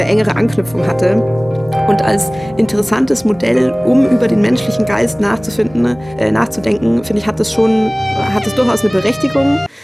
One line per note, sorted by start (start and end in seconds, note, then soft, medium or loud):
0.00 1.79 A#1 medium
0.00 0.80 A#2 medium
0.00 0.57 D#3 medium
0.00 2.18 F3 medium
0.00 2.64 C4 medium
0.00 0.35 D4 medium
0.00 0.15 F4 medium
0.00 1.78 D5 medium
0.00 1.78 D#5 medium
0.00 2.98 F5 loud
0.16 2.86 F4 medium
0.36 1.79 D4 medium
0.58 1.02 D#3 medium
0.78 1.25 A#2 medium
0.78 4.69 G4 medium
0.78 1.72 C5 loud
1.03 1.49 D#3 medium
1.27 1.79 A#2 medium
1.50 1.79 D#3 medium
1.72 4.58 F1 medium
1.72 3.55 C5 medium
1.72 5.62 G5 loud
1.96 3.56 C2 medium
2.19 3.33 F3 medium
2.42 4.58 A3 medium
2.65 3.09 C4 medium
2.87 4.58 F4 medium
3.10 5.55 C4 medium
3.34 3.80 F3 soft
3.55 4.04 C2 soft
3.55 4.52 C5 medium
3.55 4.38 D#5 loud
3.81 4.27 F3 soft
4.03 4.58 C2 soft
4.03 4.58 A#4 medium
4.03 4.89 D5 medium
4.29 4.58 F3 soft
4.52 7.57 G#1 medium
4.52 8.43 C5 medium
4.52 8.42 D#5 medium
4.80 6.53 D#2 soft
5.05 6.28 D#3 soft
5.31 7.57 G#3 soft
5.56 6.04 C4 soft
5.81 9.67 G4 soft
6.06 9.67 C4 medium
6.29 6.78 D#3 soft
6.54 7.02 D#2 soft
6.79 7.28 D#3 soft
7.03 7.56 D#2 soft
7.29 7.56 D#3 soft
7.52 9.67 C2 medium
7.52 8.45 G5 medium
7.98 9.34 G2 soft
8.44 9.67 D4 soft
8.44 8.91 D5 medium
8.89 9.67 D#3 soft
8.89 9.36 D#5 medium
9.34 9.67 G2 soft
9.34 9.67 F5 medium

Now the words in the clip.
engere Anknüpfung hatte. Und als interessantes Modell, um über den menschlichen Geist nachzufinden, äh, nachzudenken, finde ich, hat es schon, hat es durchaus eine Berechtigung.